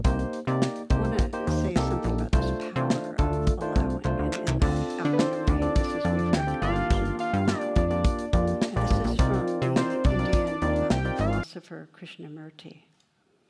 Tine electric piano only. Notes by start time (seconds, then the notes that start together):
0.04 A#3 D#4 G4 C5
0.47 A#3 D#4 G4 D5
0.90 A#3 D#4 G4 C5
1.33 A#3 D#4 G4 C5
1.76 A#3 D#4 G4 A4
2.33 A3 D4 F4 C5
2.76 A3 D4 F4 C5
3.18 A3 D4 F4 A4
3.61 A3 D4 F4 C5
4.04 A3 D4 F4 C5
4.61 C4 D4 F4 A4 D5
5.19 C4 D4 F4 A4 D5
5.61 C4 D4 F4 A4 D5
6.04 C4 D4 F4 A4 D5
6.47 C4 D4 F4 A4 D5
6.61 A#3 D4 F4 G4 D5
7.47 A#3 D4 F4 G4 D5
7.90 A#3 D4 F4 G4 D5
8.33 A#3 D4 F4 G4 D5
8.76 A#3 D4 F4 G4 D5
9.19 C4 D#4 F4 A#4 D5
9.76 C4 D#4 F4 A#4 D5
10.19 C4 D#4 F4 A#4 D5
10.62 C4 D#4 F4 A#4 D5
11.05 C4 D#4 F4 A#4 D5